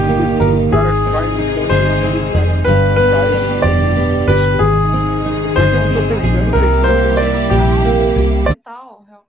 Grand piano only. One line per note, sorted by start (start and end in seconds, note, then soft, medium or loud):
0.00 0.36 G4 medium
0.40 0.47 A#4 medium
0.72 1.33 G#4 medium
1.70 2.63 C5 medium
2.65 2.95 B4 medium
2.96 3.58 B4 medium
3.62 4.30 D5 medium
4.28 4.58 B4 medium
4.59 5.60 G#4 medium
5.56 6.57 C5 medium
6.53 6.87 A#4 medium
6.84 7.19 C5 medium
7.17 7.52 D5 medium
7.50 8.11 G4 medium
8.46 8.54 D5 medium